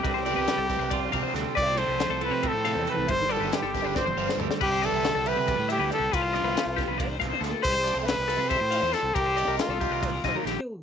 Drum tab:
CC |--------------|--------------|--------------|x-------------|
RD |x-x-x-x-x-x-x-|x-x-x-x-x-x-x-|x-x-x-x-------|--x-x-x-x-x-x-|
SD |----o-o-----o-|----o-----o---|----o-o-o--o-o|----o---------|
T1 |--------------|--------------|---------o----|--------------|
FT |--------------|--------------|------------o-|--------------|
BD |o-----o-o-o---|o-------o-----|o-----o-o-----|o-------o-----|

CC |--------------|--------------|--------------|
RD |x-x-x-x-x-x-x-|x-x-x-x-x-x-x-|x-x-x-x-x-x-x-|
SD |----o-o-----o-|----o-------o-|----o-----o-o-|
T1 |--------------|--------------|--------------|
FT |--------------|--------------|--------------|
BD |o-----o-o-o---|o-------o-----|o-----o-o-o---|